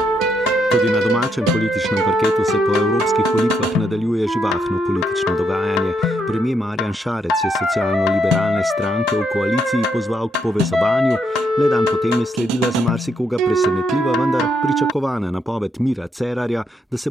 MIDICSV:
0, 0, Header, 1, 5, 480
1, 0, Start_track
1, 0, Tempo, 506757
1, 1396, Time_signature, 9, 3, 24, 8
1, 14131, End_track
2, 0, Start_track
2, 0, Title_t, "Clarinet"
2, 0, Program_c, 0, 71
2, 0, Note_on_c, 0, 69, 97
2, 175, Note_off_c, 0, 69, 0
2, 180, Note_on_c, 0, 71, 91
2, 422, Note_on_c, 0, 72, 96
2, 436, Note_off_c, 0, 71, 0
2, 667, Note_on_c, 0, 71, 99
2, 681, Note_off_c, 0, 72, 0
2, 1152, Note_off_c, 0, 71, 0
2, 1333, Note_on_c, 0, 74, 71
2, 1422, Note_on_c, 0, 72, 99
2, 1436, Note_off_c, 0, 74, 0
2, 1769, Note_off_c, 0, 72, 0
2, 1776, Note_on_c, 0, 71, 89
2, 1898, Note_on_c, 0, 69, 95
2, 1912, Note_off_c, 0, 71, 0
2, 2373, Note_on_c, 0, 67, 82
2, 2387, Note_off_c, 0, 69, 0
2, 2847, Note_on_c, 0, 69, 80
2, 2861, Note_off_c, 0, 67, 0
2, 3562, Note_off_c, 0, 69, 0
2, 4032, Note_on_c, 0, 64, 73
2, 4276, Note_on_c, 0, 65, 74
2, 4290, Note_off_c, 0, 64, 0
2, 4697, Note_on_c, 0, 69, 54
2, 4712, Note_off_c, 0, 65, 0
2, 4758, Note_on_c, 0, 67, 79
2, 4772, Note_off_c, 0, 69, 0
2, 4989, Note_on_c, 0, 69, 91
2, 5003, Note_off_c, 0, 67, 0
2, 5706, Note_on_c, 0, 71, 67
2, 5720, Note_off_c, 0, 69, 0
2, 5787, Note_on_c, 0, 69, 72
2, 5802, Note_off_c, 0, 71, 0
2, 5880, Note_on_c, 0, 67, 67
2, 5895, Note_off_c, 0, 69, 0
2, 5961, Note_on_c, 0, 69, 77
2, 5976, Note_off_c, 0, 67, 0
2, 6051, Note_off_c, 0, 69, 0
2, 6919, Note_on_c, 0, 81, 100
2, 7043, Note_on_c, 0, 79, 86
2, 7057, Note_off_c, 0, 81, 0
2, 7201, Note_on_c, 0, 77, 82
2, 7215, Note_off_c, 0, 79, 0
2, 7316, Note_on_c, 0, 76, 78
2, 7330, Note_off_c, 0, 77, 0
2, 7405, Note_on_c, 0, 74, 83
2, 7419, Note_off_c, 0, 76, 0
2, 7514, Note_on_c, 0, 76, 95
2, 7528, Note_off_c, 0, 74, 0
2, 8085, Note_off_c, 0, 76, 0
2, 8091, Note_on_c, 0, 77, 56
2, 8122, Note_on_c, 0, 76, 86
2, 8136, Note_off_c, 0, 77, 0
2, 8243, Note_on_c, 0, 74, 82
2, 8257, Note_off_c, 0, 76, 0
2, 8721, Note_on_c, 0, 72, 85
2, 8736, Note_off_c, 0, 74, 0
2, 9659, Note_off_c, 0, 72, 0
2, 10160, Note_on_c, 0, 76, 97
2, 10571, Note_on_c, 0, 71, 66
2, 10585, Note_off_c, 0, 76, 0
2, 10633, Note_on_c, 0, 69, 95
2, 10647, Note_off_c, 0, 71, 0
2, 11824, Note_off_c, 0, 69, 0
2, 12697, Note_on_c, 0, 66, 76
2, 13163, Note_on_c, 0, 64, 80
2, 13177, Note_off_c, 0, 66, 0
2, 13644, Note_on_c, 0, 62, 76
2, 13658, Note_off_c, 0, 64, 0
2, 14131, Note_off_c, 0, 62, 0
2, 14131, End_track
3, 0, Start_track
3, 0, Title_t, "Oud"
3, 0, Program_c, 1, 24
3, 0, Note_on_c, 1, 69, 82
3, 197, Note_off_c, 1, 69, 0
3, 201, Note_on_c, 1, 71, 84
3, 434, Note_off_c, 1, 71, 0
3, 438, Note_on_c, 1, 72, 85
3, 679, Note_off_c, 1, 72, 0
3, 683, Note_on_c, 1, 71, 68
3, 735, Note_off_c, 1, 71, 0
3, 746, Note_on_c, 1, 71, 55
3, 813, Note_off_c, 1, 71, 0
3, 827, Note_on_c, 1, 71, 66
3, 878, Note_off_c, 1, 71, 0
3, 889, Note_on_c, 1, 71, 54
3, 945, Note_off_c, 1, 71, 0
3, 957, Note_on_c, 1, 71, 65
3, 1025, Note_off_c, 1, 71, 0
3, 1039, Note_on_c, 1, 71, 59
3, 1102, Note_off_c, 1, 71, 0
3, 1388, Note_on_c, 1, 72, 85
3, 1742, Note_off_c, 1, 72, 0
3, 1746, Note_on_c, 1, 71, 77
3, 1858, Note_off_c, 1, 71, 0
3, 1862, Note_on_c, 1, 69, 75
3, 2346, Note_off_c, 1, 69, 0
3, 2350, Note_on_c, 1, 67, 72
3, 2579, Note_off_c, 1, 67, 0
3, 2590, Note_on_c, 1, 67, 61
3, 2816, Note_off_c, 1, 67, 0
3, 2841, Note_on_c, 1, 69, 59
3, 3521, Note_off_c, 1, 69, 0
3, 12676, Note_on_c, 1, 66, 67
3, 13156, Note_on_c, 1, 64, 68
3, 13168, Note_off_c, 1, 66, 0
3, 13637, Note_off_c, 1, 64, 0
3, 13641, Note_on_c, 1, 62, 62
3, 14131, Note_off_c, 1, 62, 0
3, 14131, End_track
4, 0, Start_track
4, 0, Title_t, "Darbuka"
4, 438, Note_on_c, 9, 63, 68
4, 533, Note_off_c, 9, 63, 0
4, 677, Note_on_c, 9, 63, 67
4, 771, Note_off_c, 9, 63, 0
4, 1162, Note_on_c, 9, 63, 66
4, 1256, Note_off_c, 9, 63, 0
4, 1403, Note_on_c, 9, 64, 85
4, 1498, Note_off_c, 9, 64, 0
4, 1890, Note_on_c, 9, 62, 23
4, 1984, Note_off_c, 9, 62, 0
4, 2124, Note_on_c, 9, 63, 66
4, 2219, Note_off_c, 9, 63, 0
4, 2607, Note_on_c, 9, 63, 65
4, 2702, Note_off_c, 9, 63, 0
4, 2853, Note_on_c, 9, 63, 60
4, 2947, Note_off_c, 9, 63, 0
4, 3080, Note_on_c, 9, 63, 52
4, 3175, Note_off_c, 9, 63, 0
4, 3209, Note_on_c, 9, 62, 61
4, 3304, Note_off_c, 9, 62, 0
4, 3324, Note_on_c, 9, 63, 72
4, 3419, Note_off_c, 9, 63, 0
4, 3438, Note_on_c, 9, 62, 76
4, 3533, Note_off_c, 9, 62, 0
4, 3553, Note_on_c, 9, 64, 78
4, 3647, Note_off_c, 9, 64, 0
4, 4277, Note_on_c, 9, 63, 71
4, 4371, Note_off_c, 9, 63, 0
4, 4525, Note_on_c, 9, 62, 23
4, 4620, Note_off_c, 9, 62, 0
4, 4759, Note_on_c, 9, 63, 68
4, 4854, Note_off_c, 9, 63, 0
4, 4994, Note_on_c, 9, 63, 62
4, 5089, Note_off_c, 9, 63, 0
4, 5464, Note_on_c, 9, 63, 71
4, 5559, Note_off_c, 9, 63, 0
4, 5713, Note_on_c, 9, 64, 75
4, 5807, Note_off_c, 9, 64, 0
4, 6429, Note_on_c, 9, 63, 69
4, 6524, Note_off_c, 9, 63, 0
4, 6678, Note_on_c, 9, 62, 25
4, 6773, Note_off_c, 9, 62, 0
4, 6914, Note_on_c, 9, 63, 70
4, 7008, Note_off_c, 9, 63, 0
4, 7154, Note_on_c, 9, 63, 66
4, 7248, Note_off_c, 9, 63, 0
4, 7642, Note_on_c, 9, 63, 69
4, 7736, Note_off_c, 9, 63, 0
4, 7872, Note_on_c, 9, 64, 88
4, 7967, Note_off_c, 9, 64, 0
4, 8598, Note_on_c, 9, 63, 73
4, 8693, Note_off_c, 9, 63, 0
4, 8842, Note_on_c, 9, 62, 27
4, 8936, Note_off_c, 9, 62, 0
4, 9080, Note_on_c, 9, 63, 70
4, 9174, Note_off_c, 9, 63, 0
4, 9324, Note_on_c, 9, 63, 72
4, 9419, Note_off_c, 9, 63, 0
4, 9805, Note_on_c, 9, 63, 77
4, 9900, Note_off_c, 9, 63, 0
4, 10043, Note_on_c, 9, 64, 77
4, 10137, Note_off_c, 9, 64, 0
4, 10520, Note_on_c, 9, 62, 27
4, 10615, Note_off_c, 9, 62, 0
4, 10756, Note_on_c, 9, 63, 70
4, 10851, Note_off_c, 9, 63, 0
4, 10999, Note_on_c, 9, 62, 29
4, 11094, Note_off_c, 9, 62, 0
4, 11244, Note_on_c, 9, 63, 63
4, 11339, Note_off_c, 9, 63, 0
4, 11483, Note_on_c, 9, 63, 66
4, 11578, Note_off_c, 9, 63, 0
4, 11964, Note_on_c, 9, 63, 67
4, 12059, Note_off_c, 9, 63, 0
4, 12197, Note_on_c, 9, 64, 72
4, 12291, Note_off_c, 9, 64, 0
4, 12921, Note_on_c, 9, 63, 68
4, 13016, Note_off_c, 9, 63, 0
4, 13394, Note_on_c, 9, 63, 66
4, 13489, Note_off_c, 9, 63, 0
4, 13636, Note_on_c, 9, 63, 67
4, 13731, Note_off_c, 9, 63, 0
4, 14131, End_track
5, 0, Start_track
5, 0, Title_t, "Riq"
5, 199, Note_on_c, 9, 54, 18
5, 293, Note_off_c, 9, 54, 0
5, 437, Note_on_c, 9, 54, 48
5, 532, Note_off_c, 9, 54, 0
5, 676, Note_on_c, 9, 54, 52
5, 770, Note_off_c, 9, 54, 0
5, 1158, Note_on_c, 9, 54, 50
5, 1253, Note_off_c, 9, 54, 0
5, 1394, Note_on_c, 9, 54, 66
5, 1489, Note_off_c, 9, 54, 0
5, 1882, Note_on_c, 9, 54, 19
5, 1977, Note_off_c, 9, 54, 0
5, 2124, Note_on_c, 9, 54, 49
5, 2219, Note_off_c, 9, 54, 0
5, 2362, Note_on_c, 9, 54, 17
5, 2457, Note_off_c, 9, 54, 0
5, 2604, Note_on_c, 9, 54, 45
5, 2699, Note_off_c, 9, 54, 0
5, 2838, Note_on_c, 9, 54, 44
5, 2933, Note_off_c, 9, 54, 0
5, 3081, Note_on_c, 9, 54, 52
5, 3176, Note_off_c, 9, 54, 0
5, 3197, Note_on_c, 9, 54, 58
5, 3292, Note_off_c, 9, 54, 0
5, 3315, Note_on_c, 9, 54, 68
5, 3410, Note_off_c, 9, 54, 0
5, 3437, Note_on_c, 9, 54, 80
5, 3531, Note_off_c, 9, 54, 0
5, 7873, Note_on_c, 9, 54, 66
5, 7968, Note_off_c, 9, 54, 0
5, 8354, Note_on_c, 9, 54, 17
5, 8449, Note_off_c, 9, 54, 0
5, 8594, Note_on_c, 9, 54, 47
5, 8689, Note_off_c, 9, 54, 0
5, 9072, Note_on_c, 9, 54, 46
5, 9167, Note_off_c, 9, 54, 0
5, 9314, Note_on_c, 9, 54, 54
5, 9409, Note_off_c, 9, 54, 0
5, 9794, Note_on_c, 9, 54, 51
5, 9889, Note_off_c, 9, 54, 0
5, 10035, Note_on_c, 9, 54, 61
5, 10130, Note_off_c, 9, 54, 0
5, 10518, Note_on_c, 9, 54, 18
5, 10613, Note_off_c, 9, 54, 0
5, 10758, Note_on_c, 9, 54, 51
5, 10852, Note_off_c, 9, 54, 0
5, 11238, Note_on_c, 9, 54, 47
5, 11332, Note_off_c, 9, 54, 0
5, 11474, Note_on_c, 9, 54, 47
5, 11569, Note_off_c, 9, 54, 0
5, 11719, Note_on_c, 9, 54, 50
5, 11813, Note_off_c, 9, 54, 0
5, 11835, Note_on_c, 9, 54, 62
5, 11929, Note_off_c, 9, 54, 0
5, 11954, Note_on_c, 9, 54, 77
5, 12049, Note_off_c, 9, 54, 0
5, 12073, Note_on_c, 9, 54, 89
5, 12167, Note_off_c, 9, 54, 0
5, 14131, End_track
0, 0, End_of_file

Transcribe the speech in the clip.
Tudi na domačem političnem parketu se po evropskih volitvah nadaljuje živahno politično dogajanje. Premijer Marjan Šarec je socialno-liberalne stranke v koaliciji pozval k povezovanju, le dan potem je sledila za marsikoga presenetljiva, vendar pričakovana napoved Mira Cerarja, da se